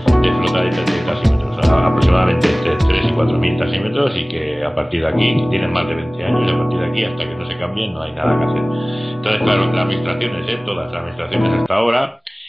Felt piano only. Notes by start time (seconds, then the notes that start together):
0.06 B2 E3 A3
0.11 D4 F#4
1.63 B2 E3 A3
1.68 C#4 F#4
1.74 D4
2.27 B4
2.42 A4
2.67 F#4
2.81 E4
3.03 F#4
3.19 B2 E3 A3
3.24 D4 F#4
5.12 B2 E3 A3
5.17 D4 F#4
6.27 B2 E3 A3
6.32 D4 F#4
8.24 B2 E3 A3
8.29 D4 F#4
9.41 B2 E3 A3
9.46 D4 F#4
11.34 B2 E3 A3
11.39 C#4 E4
11.46 D4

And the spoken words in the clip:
de flota de, de taxímetros, aproximadamente entre 3 y 4 mil taxímetros y que a partir de aquí, que tienen más de 20 años y a partir de aquí hasta que no se cambien no hay nada que hacer. Entonces, claro, las administraciones, ¿eh? todas las administraciones hasta ahora,